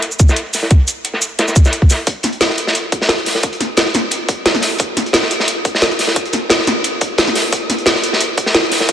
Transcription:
0.02 closed hi-hat medium
0.11 shaker soft
0.19 kick medium
0.19 closed hi-hat medium
0.19 shaker medium
0.28 snare medium
0.28 shaker soft
0.36 closed hi-hat medium
0.46 closed hi-hat soft
0.53 snare soft
0.53 open hi-hat medium
0.53 shaker medium
0.63 snare soft
0.71 kick loud
0.71 closed hi-hat medium
0.80 closed hi-hat soft
0.88 closed hi-hat medium
0.88 shaker medium
1.05 closed hi-hat medium
1.14 snare soft
1.22 closed hi-hat medium
1.22 shaker medium
1.39 snare medium
1.39 closed hi-hat medium
1.48 snare soft
1.48 shaker soft
1.55 kick medium
1.55 closed hi-hat medium
1.55 shaker medium
1.65 snare medium
1.65 shaker soft
1.72 closed hi-hat medium
1.82 kick medium
1.82 closed hi-hat soft
1.90 snare soft
1.90 closed hi-hat medium
1.90 open hi-hat medium
1.90 shaker medium
2.07 kick loud
2.07 closed hi-hat medium
2.23 snare soft
2.23 closed hi-hat medium
2.33 closed hi-hat soft
2.41 snare loud
2.41 closed hi-hat medium
2.50 snare medium
2.58 closed hi-hat medium
2.67 snare medium
2.75 closed hi-hat medium
2.92 kick loud
2.92 closed hi-hat medium
3.02 snare medium
3.09 snare loud
3.09 closed hi-hat medium
3.18 closed hi-hat soft
3.25 snare soft
3.25 open hi-hat medium
3.35 snare soft
3.43 kick loud
3.43 closed hi-hat medium
3.53 closed hi-hat soft
3.61 snare soft
3.61 closed hi-hat medium
3.77 snare loud
3.77 closed hi-hat medium
3.86 snare soft
3.94 snare medium
3.94 closed hi-hat medium
4.11 closed hi-hat medium
4.29 kick loud
4.29 closed hi-hat medium
4.46 snare loud
4.46 closed hi-hat medium
4.55 snare soft
4.55 closed hi-hat soft
4.61 snare soft
4.61 closed hi-hat medium
4.61 open hi-hat medium
4.78 kick loud
4.78 closed hi-hat medium
4.97 snare soft
4.97 closed hi-hat medium
5.06 closed hi-hat soft
5.13 snare loud
5.13 closed hi-hat medium
5.22 snare medium
5.31 closed hi-hat medium
5.40 snare medium
5.48 closed hi-hat medium
5.65 kick loud
5.65 closed hi-hat medium
5.75 snare medium
5.81 snare loud
5.81 closed hi-hat medium
5.91 closed hi-hat soft
5.99 snare soft
5.99 open hi-hat medium
6.08 snare soft
6.16 kick loud
6.16 closed hi-hat medium
6.25 closed hi-hat soft
6.33 snare soft
6.33 closed hi-hat medium
6.50 snare loud
6.50 closed hi-hat medium
6.60 snare soft
6.67 snare medium
6.67 closed hi-hat medium
6.84 closed hi-hat medium
7.01 kick loud
7.01 closed hi-hat medium
7.18 snare loud
7.18 closed hi-hat medium
7.27 snare soft
7.27 closed hi-hat soft
7.35 snare soft
7.35 closed hi-hat medium
7.35 open hi-hat medium
7.53 kick loud
7.53 closed hi-hat medium
7.70 snare soft
7.70 closed hi-hat medium
7.78 closed hi-hat soft
7.86 snare loud
7.86 closed hi-hat medium
7.95 snare medium
8.04 closed hi-hat medium
8.13 snare medium
8.20 closed hi-hat medium
8.37 kick loud
8.37 closed hi-hat medium
8.46 snare medium
8.54 snare loud
8.54 closed hi-hat medium
8.64 closed hi-hat soft
8.71 snare soft
8.71 open hi-hat medium
8.80 snare soft
8.89 kick loud
8.89 closed hi-hat medium

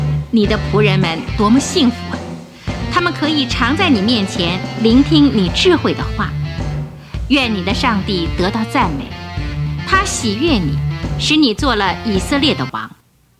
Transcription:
0.00 0.16 D2 medium
0.00 0.11 D3 medium
0.43 0.71 D2 medium
0.43 0.71 D3 medium
0.43 0.72 D4 loud
0.43 kick medium
0.43 open hi-hat medium
0.47 snare loud
0.72 0.99 D2 medium
0.72 0.96 D3 medium
1.01 snare loud
1.01 open hi-hat medium
1.27 1.55 C2 loud
1.27 1.55 C3 loud
1.27 1.56 C4 loud
1.27 kick medium
1.56 2.08 F2 medium
1.56 2.12 F3 medium
1.56 2.13 F4 loud
1.56 snare loud
1.56 open hi-hat medium
2.12 snare loud
2.12 open hi-hat medium
2.67 2.81 F2 medium
2.67 2.81 F3 medium
2.67 2.82 F4 medium
2.67 kick loud
2.67 snare loud
2.67 open hi-hat medium
2.80 2.95 A#2 medium
2.80 2.94 A#3 medium
2.80 2.95 A#4 medium
2.80 kick medium
2.96 3.23 C3 loud
2.96 3.23 C4 medium
2.96 3.23 C5 loud
3.23 3.50 A#2 medium
3.23 3.52 A#3 loud
3.23 3.52 A#4 medium
3.23 snare loud
3.23 open hi-hat medium
3.50 3.63 F2 medium
3.50 3.65 F3 medium
3.50 3.65 F4 medium
3.50 kick loud
3.64 3.91 G2 medium
3.64 3.93 G3 medium
3.64 3.93 G4 medium
3.80 snare medium
3.93 4.05 F2 medium
3.93 4.07 F3 medium
3.93 4.07 F4 medium
3.93 snare medium
4.05 4.32 A2 loud
4.05 4.35 A3 medium
4.05 snare medium
4.09 4.36 A4 loud
4.21 snare medium
4.34 4.47 D2 loud
4.34 4.49 D3 loud
4.34 4.49 D4 loud
4.34 snare medium
4.48 4.88 C3 medium
4.48 4.90 C4 medium
4.48 4.91 C5 loud
4.48 snare medium
4.64 snare medium
4.77 snare medium
4.90 5.02 D2 medium
4.90 5.05 D3 medium
4.90 5.05 D4 medium
4.90 kick loud
4.90 crash loud
5.02 5.16 D2 medium
5.02 5.17 D3 medium
5.16 5.30 D2 medium
5.16 5.31 D3 medium
5.31 5.71 F2 medium
5.31 5.73 F3 medium
5.31 5.74 F4 medium
5.46 kick loud
5.46 snare loud
5.46 open hi-hat medium
5.74 6.13 A2 medium
5.74 6.16 A3 medium
5.74 6.17 A4 medium
6.02 kick loud
6.02 open hi-hat medium
6.16 6.29 D2 medium
6.16 6.29 D3 medium
6.31 6.42 D2 medium
6.31 6.44 D3 medium
6.43 6.56 E2 loud
6.43 6.58 E3 medium
6.43 6.58 E4 medium
6.58 6.72 D2 medium
6.58 6.73 D3 medium
6.58 kick loud
6.58 snare loud
6.58 open hi-hat medium
7.14 kick loud
7.14 open hi-hat medium
7.43 7.94 F2 medium
7.43 7.98 F3 medium
7.43 7.98 F4 medium
7.70 kick loud
7.70 snare loud
7.70 open hi-hat medium
7.99 8.37 D2 medium
7.99 8.40 D3 medium
7.99 8.40 D4 loud
8.26 kick loud
8.26 open hi-hat soft
8.40 8.79 A#2 medium
8.40 8.81 A#3 medium
8.40 8.82 A#4 medium
8.81 muted distorted electric guitar stroke medium
8.81 kick loud
8.81 snare loud
8.81 open hi-hat soft
9.10 9.35 F2 medium
9.10 9.37 F3 medium
9.10 9.37 F4 loud
9.37 9.49 D2 medium
9.37 9.50 D3 medium
9.37 9.51 D4 medium
9.37 kick medium
9.37 open hi-hat soft
9.49 9.63 D2 medium
9.49 9.65 D3 medium
9.63 9.77 D2 medium
9.63 9.78 D3 medium
9.78 10.17 F2 loud
9.78 10.19 F3 medium
9.78 10.20 F4 loud
9.92 kick loud
9.92 snare loud
9.92 open hi-hat medium
10.20 10.59 A2 medium
10.20 10.61 A3 medium
10.20 10.62 A4 loud
10.47 kick loud
10.47 open hi-hat medium
10.61 10.74 D2 medium
10.61 10.76 D3 medium
10.76 10.88 D2 medium
10.76 10.90 D3 medium
10.89 11.02 E2 loud
10.89 11.04 E3 medium
10.89 11.04 E4 loud
11.03 11.17 D2 medium
11.03 11.18 D3 medium
11.03 kick medium
11.03 snare loud
11.03 open hi-hat medium
11.58 kick loud
11.58 open hi-hat medium
11.87 12.39 F2 medium
11.87 12.42 F3 medium
11.87 12.43 F4 medium
12.15 kick loud
12.15 snare loud
12.15 open hi-hat medium
12.43 12.70 C3 medium
12.43 12.70 C4 medium
12.43 12.70 C5 medium

